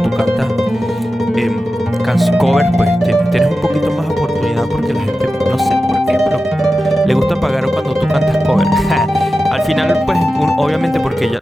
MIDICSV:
0, 0, Header, 1, 2, 480
1, 0, Start_track
1, 0, Tempo, 600000
1, 54, Time_signature, 3, 2, 24, 8
1, 1493, Tempo, 535236
1, 2933, Tempo, 516796
1, 4853, Tempo, 496278
1, 9173, Tempo, 519931
1, 10437, End_track
2, 0, Start_track
2, 0, Title_t, "Nylon-string guitar"
2, 0, Program_c, 0, 24
2, 31, Note_on_c, 0, 46, 58
2, 95, Note_on_c, 0, 72, 64
2, 142, Note_off_c, 0, 72, 0
2, 151, Note_on_c, 0, 72, 69
2, 208, Note_off_c, 0, 72, 0
2, 217, Note_on_c, 0, 72, 73
2, 273, Note_on_c, 0, 58, 48
2, 289, Note_off_c, 0, 72, 0
2, 337, Note_on_c, 0, 72, 73
2, 386, Note_off_c, 0, 72, 0
2, 395, Note_on_c, 0, 72, 72
2, 456, Note_off_c, 0, 72, 0
2, 466, Note_on_c, 0, 72, 75
2, 530, Note_on_c, 0, 57, 39
2, 534, Note_off_c, 0, 72, 0
2, 595, Note_on_c, 0, 70, 45
2, 644, Note_off_c, 0, 70, 0
2, 653, Note_on_c, 0, 70, 51
2, 699, Note_off_c, 0, 70, 0
2, 708, Note_on_c, 0, 70, 56
2, 770, Note_off_c, 0, 58, 0
2, 775, Note_off_c, 0, 70, 0
2, 779, Note_on_c, 0, 58, 39
2, 835, Note_on_c, 0, 70, 43
2, 890, Note_off_c, 0, 70, 0
2, 899, Note_on_c, 0, 70, 46
2, 948, Note_off_c, 0, 70, 0
2, 958, Note_on_c, 0, 70, 56
2, 1008, Note_off_c, 0, 57, 0
2, 1017, Note_on_c, 0, 57, 43
2, 1019, Note_off_c, 0, 70, 0
2, 1074, Note_on_c, 0, 70, 44
2, 1121, Note_off_c, 0, 70, 0
2, 1130, Note_on_c, 0, 70, 52
2, 1177, Note_off_c, 0, 70, 0
2, 1187, Note_on_c, 0, 70, 55
2, 1253, Note_off_c, 0, 58, 0
2, 1255, Note_off_c, 0, 70, 0
2, 1262, Note_on_c, 0, 58, 44
2, 1327, Note_on_c, 0, 70, 45
2, 1375, Note_off_c, 0, 70, 0
2, 1384, Note_on_c, 0, 70, 46
2, 1426, Note_off_c, 0, 70, 0
2, 1436, Note_on_c, 0, 70, 54
2, 1450, Note_off_c, 0, 46, 0
2, 1487, Note_on_c, 0, 46, 54
2, 1492, Note_off_c, 0, 57, 0
2, 1492, Note_off_c, 0, 70, 0
2, 1493, Note_off_c, 0, 58, 0
2, 1548, Note_on_c, 0, 72, 52
2, 1599, Note_off_c, 0, 72, 0
2, 1609, Note_on_c, 0, 72, 58
2, 1662, Note_off_c, 0, 72, 0
2, 1672, Note_on_c, 0, 72, 57
2, 1734, Note_on_c, 0, 53, 48
2, 1735, Note_off_c, 0, 72, 0
2, 1797, Note_on_c, 0, 75, 56
2, 1840, Note_off_c, 0, 75, 0
2, 1850, Note_on_c, 0, 75, 56
2, 1892, Note_off_c, 0, 75, 0
2, 1902, Note_on_c, 0, 75, 67
2, 1960, Note_off_c, 0, 53, 0
2, 1971, Note_off_c, 0, 75, 0
2, 1971, Note_on_c, 0, 53, 44
2, 2030, Note_on_c, 0, 77, 58
2, 2077, Note_off_c, 0, 77, 0
2, 2088, Note_on_c, 0, 77, 66
2, 2139, Note_off_c, 0, 77, 0
2, 2149, Note_on_c, 0, 77, 75
2, 2203, Note_off_c, 0, 53, 0
2, 2214, Note_on_c, 0, 53, 41
2, 2216, Note_off_c, 0, 77, 0
2, 2273, Note_on_c, 0, 77, 60
2, 2308, Note_off_c, 0, 77, 0
2, 2318, Note_on_c, 0, 77, 68
2, 2376, Note_off_c, 0, 77, 0
2, 2386, Note_on_c, 0, 77, 70
2, 2452, Note_off_c, 0, 77, 0
2, 2518, Note_on_c, 0, 74, 55
2, 2544, Note_off_c, 0, 74, 0
2, 2555, Note_on_c, 0, 74, 63
2, 2607, Note_off_c, 0, 74, 0
2, 2618, Note_on_c, 0, 74, 62
2, 2668, Note_off_c, 0, 53, 0
2, 2679, Note_on_c, 0, 53, 40
2, 2686, Note_off_c, 0, 74, 0
2, 2740, Note_on_c, 0, 74, 55
2, 2782, Note_off_c, 0, 74, 0
2, 2793, Note_on_c, 0, 74, 60
2, 2841, Note_off_c, 0, 74, 0
2, 2852, Note_on_c, 0, 74, 66
2, 2893, Note_off_c, 0, 46, 0
2, 2904, Note_on_c, 0, 50, 49
2, 2922, Note_off_c, 0, 74, 0
2, 2924, Note_off_c, 0, 53, 0
2, 2969, Note_on_c, 0, 72, 56
2, 3009, Note_off_c, 0, 72, 0
2, 3020, Note_on_c, 0, 72, 60
2, 3074, Note_off_c, 0, 72, 0
2, 3085, Note_on_c, 0, 72, 66
2, 3144, Note_on_c, 0, 62, 44
2, 3162, Note_off_c, 0, 72, 0
2, 3192, Note_on_c, 0, 72, 59
2, 3250, Note_off_c, 0, 72, 0
2, 3261, Note_on_c, 0, 72, 63
2, 3316, Note_off_c, 0, 72, 0
2, 3327, Note_on_c, 0, 72, 68
2, 3375, Note_off_c, 0, 62, 0
2, 3386, Note_on_c, 0, 62, 44
2, 3402, Note_off_c, 0, 72, 0
2, 3445, Note_on_c, 0, 70, 53
2, 3505, Note_off_c, 0, 70, 0
2, 3516, Note_on_c, 0, 70, 62
2, 3566, Note_off_c, 0, 70, 0
2, 3577, Note_on_c, 0, 70, 71
2, 3632, Note_off_c, 0, 62, 0
2, 3644, Note_on_c, 0, 62, 38
2, 3647, Note_off_c, 0, 70, 0
2, 3690, Note_on_c, 0, 70, 58
2, 3741, Note_off_c, 0, 70, 0
2, 3752, Note_on_c, 0, 70, 61
2, 3809, Note_off_c, 0, 70, 0
2, 3820, Note_on_c, 0, 70, 68
2, 3889, Note_off_c, 0, 70, 0
2, 3951, Note_on_c, 0, 70, 56
2, 3998, Note_off_c, 0, 70, 0
2, 4009, Note_on_c, 0, 70, 57
2, 4066, Note_off_c, 0, 70, 0
2, 4077, Note_on_c, 0, 70, 67
2, 4137, Note_off_c, 0, 70, 0
2, 4142, Note_on_c, 0, 58, 45
2, 4191, Note_on_c, 0, 70, 52
2, 4236, Note_off_c, 0, 70, 0
2, 4247, Note_on_c, 0, 70, 58
2, 4293, Note_off_c, 0, 70, 0
2, 4304, Note_on_c, 0, 70, 58
2, 4322, Note_off_c, 0, 50, 0
2, 4347, Note_on_c, 0, 48, 54
2, 4367, Note_off_c, 0, 62, 0
2, 4368, Note_off_c, 0, 70, 0
2, 4376, Note_off_c, 0, 58, 0
2, 4423, Note_on_c, 0, 72, 59
2, 4467, Note_off_c, 0, 72, 0
2, 4478, Note_on_c, 0, 72, 64
2, 4529, Note_off_c, 0, 72, 0
2, 4541, Note_on_c, 0, 72, 63
2, 4607, Note_off_c, 0, 72, 0
2, 4607, Note_on_c, 0, 67, 50
2, 4664, Note_on_c, 0, 72, 61
2, 4715, Note_off_c, 0, 72, 0
2, 4726, Note_on_c, 0, 72, 63
2, 4765, Note_off_c, 0, 72, 0
2, 4776, Note_on_c, 0, 72, 72
2, 4844, Note_off_c, 0, 72, 0
2, 4844, Note_on_c, 0, 60, 43
2, 4906, Note_on_c, 0, 79, 59
2, 4954, Note_off_c, 0, 79, 0
2, 4965, Note_on_c, 0, 79, 74
2, 5001, Note_off_c, 0, 79, 0
2, 5013, Note_on_c, 0, 79, 71
2, 5061, Note_off_c, 0, 67, 0
2, 5072, Note_on_c, 0, 67, 43
2, 5082, Note_off_c, 0, 79, 0
2, 5136, Note_on_c, 0, 79, 57
2, 5180, Note_off_c, 0, 79, 0
2, 5192, Note_on_c, 0, 79, 71
2, 5224, Note_off_c, 0, 79, 0
2, 5236, Note_on_c, 0, 79, 69
2, 5311, Note_off_c, 0, 79, 0
2, 5371, Note_on_c, 0, 75, 61
2, 5413, Note_off_c, 0, 75, 0
2, 5425, Note_on_c, 0, 75, 71
2, 5470, Note_off_c, 0, 75, 0
2, 5482, Note_on_c, 0, 75, 71
2, 5538, Note_off_c, 0, 67, 0
2, 5549, Note_on_c, 0, 67, 49
2, 5553, Note_off_c, 0, 75, 0
2, 5559, Note_off_c, 0, 60, 0
2, 5596, Note_on_c, 0, 75, 64
2, 5655, Note_off_c, 0, 75, 0
2, 5667, Note_on_c, 0, 75, 61
2, 5720, Note_off_c, 0, 75, 0
2, 5732, Note_on_c, 0, 75, 71
2, 5752, Note_off_c, 0, 48, 0
2, 5795, Note_on_c, 0, 51, 56
2, 5798, Note_off_c, 0, 67, 0
2, 5799, Note_off_c, 0, 75, 0
2, 5870, Note_on_c, 0, 74, 65
2, 5904, Note_off_c, 0, 74, 0
2, 5916, Note_on_c, 0, 74, 72
2, 5981, Note_off_c, 0, 74, 0
2, 5994, Note_on_c, 0, 74, 69
2, 6051, Note_off_c, 0, 74, 0
2, 6054, Note_on_c, 0, 67, 52
2, 6120, Note_on_c, 0, 74, 66
2, 6164, Note_off_c, 0, 74, 0
2, 6176, Note_on_c, 0, 74, 72
2, 6219, Note_off_c, 0, 74, 0
2, 6231, Note_on_c, 0, 74, 78
2, 6292, Note_off_c, 0, 74, 0
2, 6296, Note_on_c, 0, 55, 44
2, 6359, Note_on_c, 0, 72, 52
2, 6399, Note_off_c, 0, 72, 0
2, 6411, Note_on_c, 0, 72, 61
2, 6461, Note_off_c, 0, 72, 0
2, 6472, Note_on_c, 0, 72, 66
2, 6524, Note_off_c, 0, 67, 0
2, 6536, Note_on_c, 0, 67, 42
2, 6539, Note_off_c, 0, 72, 0
2, 6606, Note_on_c, 0, 72, 57
2, 6658, Note_off_c, 0, 72, 0
2, 6670, Note_on_c, 0, 72, 61
2, 6727, Note_off_c, 0, 72, 0
2, 6739, Note_on_c, 0, 72, 64
2, 6798, Note_off_c, 0, 72, 0
2, 6859, Note_on_c, 0, 72, 60
2, 6902, Note_off_c, 0, 72, 0
2, 6913, Note_on_c, 0, 72, 61
2, 6957, Note_off_c, 0, 72, 0
2, 6968, Note_on_c, 0, 72, 67
2, 7007, Note_off_c, 0, 67, 0
2, 7019, Note_on_c, 0, 67, 52
2, 7031, Note_off_c, 0, 72, 0
2, 7037, Note_off_c, 0, 55, 0
2, 7086, Note_on_c, 0, 72, 58
2, 7129, Note_off_c, 0, 72, 0
2, 7141, Note_on_c, 0, 72, 58
2, 7176, Note_off_c, 0, 72, 0
2, 7188, Note_on_c, 0, 72, 67
2, 7226, Note_off_c, 0, 51, 0
2, 7255, Note_on_c, 0, 51, 64
2, 7258, Note_off_c, 0, 72, 0
2, 7262, Note_off_c, 0, 67, 0
2, 7327, Note_on_c, 0, 75, 66
2, 7360, Note_off_c, 0, 75, 0
2, 7372, Note_on_c, 0, 75, 66
2, 7427, Note_off_c, 0, 75, 0
2, 7438, Note_on_c, 0, 75, 75
2, 7493, Note_on_c, 0, 67, 55
2, 7504, Note_off_c, 0, 75, 0
2, 7561, Note_on_c, 0, 75, 75
2, 7611, Note_off_c, 0, 75, 0
2, 7622, Note_on_c, 0, 75, 71
2, 7654, Note_off_c, 0, 75, 0
2, 7665, Note_on_c, 0, 75, 75
2, 7738, Note_off_c, 0, 75, 0
2, 7740, Note_on_c, 0, 55, 47
2, 7797, Note_on_c, 0, 82, 66
2, 7845, Note_off_c, 0, 82, 0
2, 7857, Note_on_c, 0, 82, 81
2, 7917, Note_off_c, 0, 82, 0
2, 7929, Note_on_c, 0, 82, 87
2, 7976, Note_off_c, 0, 67, 0
2, 7987, Note_on_c, 0, 67, 48
2, 7989, Note_off_c, 0, 82, 0
2, 8047, Note_on_c, 0, 82, 67
2, 8093, Note_off_c, 0, 82, 0
2, 8104, Note_on_c, 0, 82, 76
2, 8156, Note_off_c, 0, 82, 0
2, 8168, Note_on_c, 0, 82, 80
2, 8226, Note_off_c, 0, 82, 0
2, 8281, Note_on_c, 0, 79, 65
2, 8333, Note_off_c, 0, 79, 0
2, 8345, Note_on_c, 0, 79, 73
2, 8387, Note_off_c, 0, 79, 0
2, 8399, Note_on_c, 0, 79, 83
2, 8444, Note_off_c, 0, 67, 0
2, 8452, Note_off_c, 0, 55, 0
2, 8455, Note_on_c, 0, 67, 53
2, 8457, Note_off_c, 0, 79, 0
2, 8516, Note_on_c, 0, 79, 70
2, 8568, Note_off_c, 0, 79, 0
2, 8579, Note_on_c, 0, 79, 68
2, 8626, Note_off_c, 0, 79, 0
2, 8638, Note_on_c, 0, 79, 78
2, 8643, Note_off_c, 0, 51, 0
2, 8688, Note_off_c, 0, 67, 0
2, 8693, Note_off_c, 0, 79, 0
2, 8701, Note_on_c, 0, 48, 61
2, 8759, Note_on_c, 0, 75, 65
2, 8812, Note_off_c, 0, 75, 0
2, 8823, Note_on_c, 0, 75, 71
2, 8868, Note_off_c, 0, 75, 0
2, 8880, Note_on_c, 0, 75, 75
2, 8933, Note_off_c, 0, 75, 0
2, 8939, Note_on_c, 0, 60, 53
2, 9003, Note_on_c, 0, 75, 72
2, 9049, Note_off_c, 0, 75, 0
2, 9061, Note_on_c, 0, 75, 75
2, 9104, Note_off_c, 0, 75, 0
2, 9116, Note_on_c, 0, 75, 83
2, 9166, Note_off_c, 0, 60, 0
2, 9174, Note_off_c, 0, 75, 0
2, 9177, Note_on_c, 0, 60, 43
2, 9239, Note_on_c, 0, 81, 63
2, 9294, Note_off_c, 0, 81, 0
2, 9305, Note_on_c, 0, 81, 79
2, 9353, Note_off_c, 0, 81, 0
2, 9364, Note_on_c, 0, 81, 83
2, 9416, Note_off_c, 0, 60, 0
2, 9418, Note_off_c, 0, 81, 0
2, 9427, Note_on_c, 0, 60, 46
2, 9491, Note_on_c, 0, 81, 59
2, 9540, Note_off_c, 0, 81, 0
2, 9551, Note_on_c, 0, 81, 67
2, 9596, Note_off_c, 0, 81, 0
2, 9607, Note_on_c, 0, 81, 71
2, 9664, Note_off_c, 0, 81, 0
2, 9737, Note_on_c, 0, 72, 61
2, 9790, Note_off_c, 0, 72, 0
2, 9800, Note_on_c, 0, 72, 64
2, 9838, Note_off_c, 0, 72, 0
2, 9849, Note_on_c, 0, 72, 64
2, 9902, Note_off_c, 0, 60, 0
2, 9906, Note_off_c, 0, 72, 0
2, 9913, Note_on_c, 0, 60, 49
2, 9965, Note_on_c, 0, 72, 59
2, 10024, Note_off_c, 0, 72, 0
2, 10034, Note_on_c, 0, 72, 62
2, 10069, Note_off_c, 0, 72, 0
2, 10080, Note_on_c, 0, 72, 63
2, 10109, Note_off_c, 0, 48, 0
2, 10140, Note_off_c, 0, 72, 0
2, 10146, Note_off_c, 0, 60, 0
2, 10146, Note_on_c, 0, 49, 58
2, 10195, Note_on_c, 0, 70, 61
2, 10234, Note_off_c, 0, 70, 0
2, 10246, Note_on_c, 0, 70, 70
2, 10292, Note_off_c, 0, 70, 0
2, 10303, Note_on_c, 0, 70, 69
2, 10364, Note_on_c, 0, 67, 51
2, 10367, Note_off_c, 0, 70, 0
2, 10437, Note_off_c, 0, 49, 0
2, 10437, Note_off_c, 0, 67, 0
2, 10437, End_track
0, 0, End_of_file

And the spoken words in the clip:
tú cantas em, covers, pues tienes un poquito más oportunidad porque la gente, no sé por qué, pero le gusta pagar cuando tú cantas cover. Al final, pues, obviamente porque ya